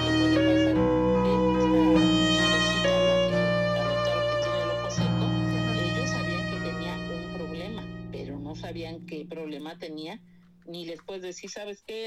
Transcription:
0.00 0.77 D#1 medium
0.00 0.77 D#2 medium
0.00 0.34 D#4 medium
0.00 0.34 F#4 medium
0.00 0.34 A#4 medium
0.00 0.37 D#5 loud
0.35 1.13 D#4 medium
0.35 0.78 F#4 medium
0.35 0.78 A#4 medium
0.35 0.75 C#5 medium
0.75 2.00 B1 medium
0.75 1.97 B4 loud
1.14 1.53 D#4 medium
1.14 1.53 G#4 medium
1.54 3.38 D#4 medium
1.54 2.38 G#4 medium
1.94 3.31 A#1 medium
1.94 2.85 D#5 loud
2.39 2.82 F4 medium
2.39 2.83 G#4 medium
2.39 2.84 A#4 medium
2.84 3.83 F4 medium
2.84 3.83 G#4 medium
2.84 3.83 A#4 medium
2.84 3.31 C#5 loud
3.31 4.96 A#1 medium
3.31 4.94 D5 medium
3.84 4.40 F4 medium
3.84 4.41 G#4 medium
3.84 4.41 A#4 medium
4.41 5.02 F4 medium
4.41 5.02 G#4 medium
4.41 6.54 A#4 medium
4.96 8.87 D#1 medium
4.96 8.87 A#1 medium
4.96 7.95 D#5 medium
6.52 9.52 F#4 medium
6.52 9.54 A#4 soft
6.57 9.56 D#5 soft

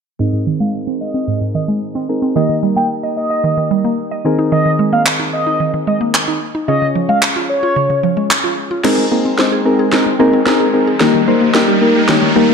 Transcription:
0.19 0.32 G#2 medium
0.19 2.05 C4 medium
0.19 2.05 D#4 medium
0.19 2.05 G#4 medium
0.19 2.05 A#4 medium
0.19 0.38 D#5 medium
0.33 0.45 G#2 medium
0.47 0.59 D#3 medium
0.60 0.72 G#3 medium
0.60 0.70 F5 medium
0.87 1.00 C4 medium
1.01 1.39 D#5 medium
1.14 1.27 C4 medium
1.28 1.40 G#2 medium
1.41 1.54 G#2 medium
1.55 1.67 D#3 medium
1.55 1.64 D#5 medium
1.68 1.81 G#3 medium
1.95 2.08 C4 medium
2.09 2.36 C4 medium
2.09 2.35 D#4 medium
2.09 2.36 G#4 soft
2.09 2.35 A#4 medium
2.22 2.35 C4 medium
2.35 2.48 D#3 medium
2.35 4.21 A#3 medium
2.35 4.21 D#4 medium
2.35 4.21 G4 medium
2.35 4.22 A#4 medium
2.35 2.55 D#5 loud
2.49 2.62 D#3 medium
2.63 2.75 G3 medium
2.76 2.89 A#3 medium
2.76 2.86 G5 medium
3.03 3.16 D#5 medium
3.17 3.68 D#5 medium
3.30 3.43 D#5 medium
3.44 3.56 D#3 medium
3.57 3.70 D#3 medium
3.71 3.83 G3 medium
3.85 3.97 A#3 medium
4.11 4.24 D#5 medium
4.25 6.37 D#3 medium
4.25 6.37 C4 medium
4.25 6.37 D#4 medium
4.25 6.37 G#4 medium
4.25 6.38 A#4 medium
4.39 4.51 D#4 medium
4.52 4.64 D#3 medium
4.52 4.71 D#5 medium
4.66 4.78 D#3 medium
4.79 4.91 G#3 medium
4.93 5.05 A#3 medium
4.93 5.02 F5 medium
5.06 clap loud
5.20 5.32 D#4 medium
5.33 5.71 D#5 medium
5.47 5.59 D#4 medium
5.60 5.72 D#3 medium
5.74 5.86 D#3 medium
5.87 6.00 G#3 medium
5.87 5.97 D#5 medium
6.01 6.13 A#3 medium
6.14 clap loud
6.28 6.40 D#4 medium
6.55 6.67 D#4 medium
6.68 6.81 C#3 medium
6.68 8.80 C#4 medium
6.68 8.80 F4 medium
6.68 8.81 G#4 medium
6.68 8.81 C#5 medium
6.68 6.87 D#5 loud
6.82 6.94 C#3 medium
6.95 7.08 F3 medium
7.09 7.21 G#3 medium
7.09 7.18 F5 medium
7.22 clap loud
7.36 7.48 F4 medium
7.49 8.00 C#5 medium
7.63 7.75 F4 medium
7.76 7.89 C#3 medium
7.90 8.02 C#3 medium
8.03 8.16 F3 medium
8.17 8.29 G#3 medium
8.31 clap loud
8.44 8.56 F4 medium
8.71 8.83 F4 medium
8.84 10.99 G#3 medium
8.84 8.97 G#3 medium
8.84 9.05 C4 loud
8.84 10.98 C4 medium
8.84 9.05 D#4 loud
8.84 9.05 G#4 loud
8.84 9.05 A#4 loud
8.84 snare soft
8.84 crash medium
8.84 riser medium
8.98 9.10 G#3 medium
9.11 9.24 A#3 medium
9.11 9.32 C4 medium
9.11 9.32 D#4 medium
9.11 9.33 G#4 medium
9.11 9.33 A#4 medium
9.25 9.37 C4 medium
9.38 9.59 C4 medium
9.38 9.60 D#4 medium
9.38 9.60 G#4 medium
9.38 9.60 C5 medium
9.38 snare medium
9.52 9.64 G#4 medium
9.65 9.86 C4 medium
9.65 9.86 D#4 medium
9.65 9.87 G#4 medium
9.65 9.87 A#4 loud
9.79 9.91 G#4 medium
9.92 10.05 G#3 medium
9.92 10.13 C4 medium
9.92 10.13 D#4 medium
9.92 10.14 G#4 medium
9.92 10.14 A#4 medium
9.92 snare medium
10.06 10.19 G#3 medium
10.19 10.32 A#3 medium
10.19 10.40 C4 loud
10.19 10.40 D#4 loud
10.19 10.41 G#4 loud
10.19 10.41 A#4 loud
10.33 10.46 C4 medium
10.46 10.67 C4 loud
10.46 10.68 D#4 loud
10.46 10.68 G#4 medium
10.46 10.68 A#4 loud
10.46 snare medium
10.60 10.73 G#4 medium
10.73 10.94 C4 medium
10.73 10.95 D#4 medium
10.73 10.95 G#4 medium
10.73 10.95 A#4 medium
10.87 11.00 G#4 medium
11.00 11.13 D#3 medium
11.00 12.53 G3 medium
11.00 11.21 A#3 loud
11.00 12.53 D#4 medium
11.00 11.22 D#4 loud
11.00 11.22 G4 loud
11.00 11.22 A#4 loud
11.00 snare medium
11.14 11.27 D#3 medium
11.27 11.40 G3 medium
11.27 11.48 A#3 medium
11.27 11.49 D#4 medium
11.27 11.49 G4 medium
11.27 11.49 C5 loud
11.41 11.54 A#3 medium
11.54 11.76 A#3 medium
11.54 11.76 D#4 medium
11.54 11.76 G4 medium
11.54 11.76 A#4 loud
11.54 snare medium
11.68 11.81 G4 medium
11.81 12.02 A#3 medium
11.81 12.03 D#4 medium
11.81 12.03 G4 medium
11.81 12.03 A#4 loud
11.95 12.08 G4 medium
12.09 12.21 D#3 medium
12.09 12.30 A#3 medium
12.09 12.30 D#4 medium
12.09 12.30 G4 medium
12.09 12.30 C#5 medium
12.09 snare medium
12.22 12.35 D#3 medium
12.36 12.48 G3 medium
12.36 12.53 A#3 loud
12.36 12.53 D#4 loud
12.36 12.53 G4 loud
12.36 12.53 A#4 loud
12.49 12.53 A#3 medium

